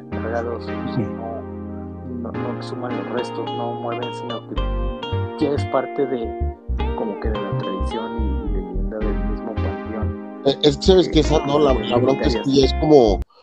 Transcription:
0.00 0.14 C3 medium
0.00 0.14 A#3 medium
0.00 0.13 D4 medium
0.00 0.12 D#4 medium
0.00 0.14 G5 medium
0.11 0.62 F2 medium
0.11 0.62 G#3 medium
0.11 0.62 C4 medium
0.11 0.62 D#4 medium
0.11 0.62 G4 loud
0.67 1.67 F2 medium
0.67 1.67 G#3 medium
0.67 1.68 C4 medium
0.67 1.68 D#4 medium
0.67 1.68 G4 loud
2.34 2.84 A#2 medium
2.34 2.84 C4 medium
2.34 2.84 D4 medium
2.34 2.85 F4 medium
2.34 2.85 G#4 medium
2.89 3.89 A#2 medium
2.89 3.90 C4 medium
2.89 3.90 D4 medium
2.89 3.90 F4 medium
2.89 3.90 G#4 loud
3.19 3.44 A#4 medium
3.47 3.88 G#4 medium
3.92 3.96 F4 medium
4.03 4.28 A#4 medium
4.30 4.37 D5 loud
4.56 4.89 G1 loud
4.56 5.06 A#3 medium
4.56 5.07 D4 medium
4.56 5.07 F4 medium
4.56 5.07 G4 medium
4.56 5.02 C5 medium
5.03 5.42 A#4 medium
5.12 5.24 G2 loud
5.12 6.12 A#3 medium
5.12 6.12 D4 medium
5.12 6.12 F4 medium
5.12 6.12 A#4 medium
5.40 5.47 G2 soft
5.40 5.47 G4 medium
5.57 5.65 G2 loud
5.57 6.52 F4 medium
6.24 6.30 D2 soft
6.41 6.48 D2 medium
6.69 6.76 B1 medium
6.78 6.91 C2 loud
6.78 7.28 A#3 medium
6.78 7.29 D4 medium
6.78 7.29 D#4 medium
6.78 7.29 G4 medium
6.78 7.20 A#4 medium
7.20 7.31 G#4 medium
7.24 7.32 C2 medium
7.34 7.42 C3 soft
7.34 8.34 A#3 medium
7.34 8.34 D4 medium
7.34 8.34 D#4 medium
7.34 8.35 G4 medium
7.34 7.61 C5 loud
7.52 7.59 C3 medium
7.63 7.91 C5 medium
7.80 7.87 C2 medium
7.91 8.48 A#4 medium
8.18 8.38 C2 medium
8.46 8.58 F1 medium
8.46 8.70 G#4 medium
8.74 8.86 E1 medium
9.01 9.34 F1 loud
9.01 9.51 G#3 medium
9.01 9.51 C4 medium
9.01 9.51 D#4 medium
9.01 9.51 G4 medium
9.56 9.69 F2 medium
9.56 10.56 G#3 medium
9.56 10.56 C4 medium
9.56 10.57 D#4 medium
9.56 10.57 G4 loud
9.85 9.92 F2 soft
10.02 10.09 F2 loud
10.69 10.75 C2 soft
10.85 10.93 C2 medium
11.13 11.21 A1 medium
11.23 11.36 A#1 loud
11.23 11.73 G#3 medium
11.23 11.73 C4 medium
11.23 11.73 D4 medium
11.23 11.74 F4 medium
11.23 11.66 F4 medium
11.69 11.76 A#1 loud
11.69 12.05 G4 medium
11.78 11.86 A#2 soft
11.78 12.78 G#3 medium
11.78 12.79 C4 medium
11.78 12.79 D4 medium
11.78 11.87 E4 medium
11.86 12.82 F4 medium
11.96 12.04 A#2 medium
12.08 12.36 G#4 medium
12.24 12.31 C2 medium
12.35 12.43 A#4 loud
12.62 12.82 C2 medium
12.62 13.14 F4 loud
13.07 13.15 G#1 loud
13.18 13.22 A#1 medium

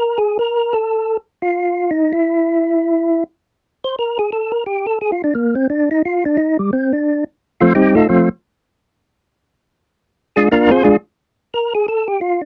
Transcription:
0.00 0.19 A#4 medium
0.18 0.38 G#4 medium
0.39 0.74 A#4 loud
0.73 1.17 A4 loud
1.42 1.91 F4 medium
1.91 2.12 D#4 medium
2.13 3.24 E4 medium
3.84 3.96 C5 medium
3.99 4.18 A#4 medium
4.19 4.30 G#4 medium
4.32 4.52 A4 medium
4.52 4.64 A#4 medium
4.66 4.86 G4 medium
4.87 4.99 A4 loud
5.01 5.11 G#4 medium
5.12 5.22 F4 medium
5.24 5.34 D4 medium
5.35 5.55 A#3 medium
5.55 5.67 C4 medium
5.70 5.89 D4 medium
5.91 6.02 D#4 medium
6.05 6.24 F4 medium
6.25 6.37 D4 medium
6.37 6.57 D#4 medium
6.59 6.71 G3 medium
6.73 6.92 C4 medium
6.93 7.24 D4 medium
7.61 7.74 F3 medium
7.61 7.73 A3 medium
7.61 7.74 C4 medium
7.61 7.73 F4 medium
7.75 7.95 G3 medium
7.75 7.95 C4 medium
7.75 7.94 D#4 medium
7.75 7.95 G4 medium
7.95 8.08 A3 medium
7.95 8.08 D#4 medium
7.95 8.08 F4 medium
7.95 8.07 A4 medium
8.09 8.29 F3 soft
8.09 8.29 A3 soft
8.09 8.29 C4 soft
8.09 8.29 F4 medium
10.36 10.49 G#3 medium
10.36 10.49 D4 medium
10.36 10.49 F4 medium
10.36 10.48 G#4 medium
10.52 10.71 A#3 medium
10.52 10.71 D4 medium
10.52 10.70 F4 medium
10.52 10.71 A#4 medium
10.71 10.83 C4 medium
10.71 10.83 F4 medium
10.71 10.82 G#4 medium
10.71 10.83 C5 loud
10.83 10.97 G#3 medium
10.83 10.97 D4 medium
10.83 10.97 F4 medium
10.83 10.96 G#4 medium
11.54 11.74 A#4 medium
11.75 11.86 G#4 medium
11.88 12.08 A4 loud
12.08 12.20 G4 medium
12.21 12.42 F4 medium
12.41 12.45 D4 medium

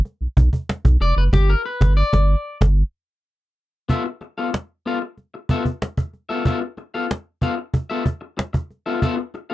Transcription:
0.05 cajon slap medium
0.21 0.27 B1 soft
0.37 0.49 B1 medium
0.37 cajon bass loud
0.53 cajon bass medium
0.69 cajon slap loud
0.85 0.97 B1 medium
0.85 cajon bass loud
0.85 cajon slap soft
1.01 1.13 F1 medium
1.01 1.17 D5 loud
1.01 cajon slap soft
1.17 1.29 F#1 loud
1.17 1.23 B4 medium
1.17 cajon slap soft
1.33 1.55 G1 loud
1.33 1.50 G4 medium
1.33 cajon bass loud
1.33 cajon slap loud
1.50 1.65 A#4 loud
1.66 1.96 B4 medium
1.81 2.03 G1 loud
1.81 cajon bass loud
1.81 cajon slap loud
1.97 2.57 D5 medium
2.13 2.35 G1 loud
2.13 cajon bass loud
2.13 cajon slap loud
2.61 2.83 G1 medium
2.61 cajon bass loud
2.61 cajon slap loud
3.89 4.04 B3 medium
3.89 4.04 F4 medium
3.89 4.05 A4 medium
3.89 4.05 E5 medium
3.89 cajon bass medium
4.06 muted clean electric guitar stroke medium
4.06 cajon slap soft
4.21 muted clean electric guitar stroke soft
4.21 cajon slap soft
4.38 4.50 B3 soft
4.38 4.50 F4 medium
4.38 4.49 A4 soft
4.38 4.49 F5 soft
4.53 muted clean electric guitar stroke soft
4.53 cajon slap loud
4.86 4.97 B3 medium
4.86 4.98 F4 medium
4.86 4.98 A4 medium
4.86 4.98 F5 medium
4.86 cajon slap soft
5.02 muted clean electric guitar stroke soft
5.17 cajon slap medium
5.34 muted clean electric guitar stroke soft
5.49 5.65 B3 medium
5.49 5.65 F4 medium
5.49 5.65 A4 medium
5.49 5.64 E5 medium
5.49 cajon bass medium
5.65 muted clean electric guitar stroke soft
5.65 cajon bass medium
5.82 muted clean electric guitar stroke soft
5.82 cajon slap loud
5.97 muted clean electric guitar stroke soft
5.97 cajon bass medium
5.97 cajon slap soft
6.13 cajon slap soft
6.29 6.44 B3 medium
6.29 6.45 F4 medium
6.29 6.45 A4 medium
6.29 6.44 E5 medium
6.29 cajon slap soft
6.45 6.60 B3 medium
6.45 6.61 F4 medium
6.45 6.61 A4 medium
6.45 6.61 E5 medium
6.45 cajon bass loud
6.62 muted clean electric guitar stroke soft
6.77 muted clean electric guitar stroke soft
6.77 cajon slap soft
6.94 7.06 B3 soft
6.94 7.06 F4 soft
6.94 7.06 A4 medium
6.94 7.06 F5 medium
6.94 cajon slap soft
7.11 muted clean electric guitar stroke soft
7.11 cajon slap loud
7.42 7.53 B3 medium
7.42 7.54 F4 medium
7.42 7.54 A4 medium
7.42 7.54 F5 medium
7.42 cajon bass medium
7.42 cajon slap soft
7.58 muted clean electric guitar stroke soft
7.74 muted clean electric guitar stroke soft
7.74 cajon bass medium
7.90 8.05 B3 medium
7.90 8.05 F4 medium
7.90 8.05 A4 medium
7.90 8.05 E5 medium
8.06 muted clean electric guitar stroke soft
8.06 cajon bass medium
8.06 cajon slap soft
8.21 muted clean electric guitar stroke soft
8.37 muted clean electric guitar stroke soft
8.37 cajon slap loud
8.53 muted clean electric guitar stroke soft
8.53 cajon bass medium
8.53 cajon slap soft
8.70 cajon slap soft
8.86 9.01 B3 medium
8.86 9.01 F4 medium
8.86 9.01 A4 medium
8.86 9.01 E5 medium
8.86 cajon slap soft
9.02 9.17 B3 medium
9.02 9.17 F4 medium
9.02 9.17 A4 medium
9.02 9.16 E5 medium
9.02 cajon bass medium
9.17 muted clean electric guitar stroke medium
9.17 cajon slap soft
9.34 muted clean electric guitar stroke soft
9.34 cajon slap soft
9.50 9.53 A4 soft
9.50 9.53 F5 medium

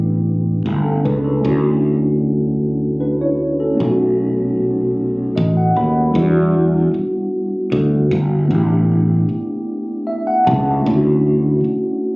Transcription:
0.00 0.61 A1 medium
0.00 1.37 A3 medium
0.00 1.38 B3 medium
0.00 0.23 D4 medium
0.00 0.24 E4 medium
0.00 0.25 G4 medium
0.66 1.00 G1 medium
0.84 1.03 C#4 soft
0.84 1.03 A4 medium
1.05 1.40 C#2 medium
1.05 1.24 D4 medium
1.05 1.23 B4 medium
1.24 1.40 C#4 medium
1.24 1.61 A4 medium
1.39 3.72 A3 medium
1.39 2.96 C#4 medium
1.44 3.75 D2 loud
1.44 2.97 D4 medium
1.44 2.98 E4 medium
1.44 2.99 F#4 medium
3.00 3.19 D4 medium
3.00 3.19 B4 medium
3.21 3.58 E4 medium
3.21 3.58 C#5 medium
3.60 3.78 C#4 medium
3.60 3.97 A4 medium
3.74 6.08 A3 medium
3.74 6.09 B3 medium
3.79 5.32 B1 medium
3.79 6.10 C#4 medium
3.79 6.11 D#4 medium
3.79 3.87 F4 medium
3.90 6.15 F#4 medium
5.36 5.72 A1 medium
5.36 5.54 D#5 medium
5.57 5.74 F#5 medium
5.76 6.11 D#2 medium
5.76 6.12 B5 medium
6.11 6.89 E2 loud
6.11 8.44 G3 medium
6.11 8.45 B3 medium
6.15 8.46 D4 medium
6.15 8.47 E4 medium
6.20 8.48 F#4 medium
6.94 muted fretless electric bass stroke soft
7.72 8.07 D2 loud
8.11 8.46 G1 loud
8.46 10.79 A3 medium
8.46 10.80 B3 medium
8.50 9.24 A1 loud
8.50 10.81 D4 medium
8.50 10.82 E4 medium
8.55 10.83 G4 medium
9.29 muted fretless electric bass stroke soft
10.07 10.25 E5 medium
10.27 10.45 F#5 medium
10.47 10.81 C#2 loud
10.47 10.82 A5 medium
10.81 12.15 A3 medium
10.81 12.15 C#4 medium
10.85 11.60 D2 loud
10.85 12.15 D4 medium
10.85 12.15 E4 medium
10.90 10.94 F4 medium
10.96 12.15 F#4 medium
11.64 muted fretless electric bass stroke medium

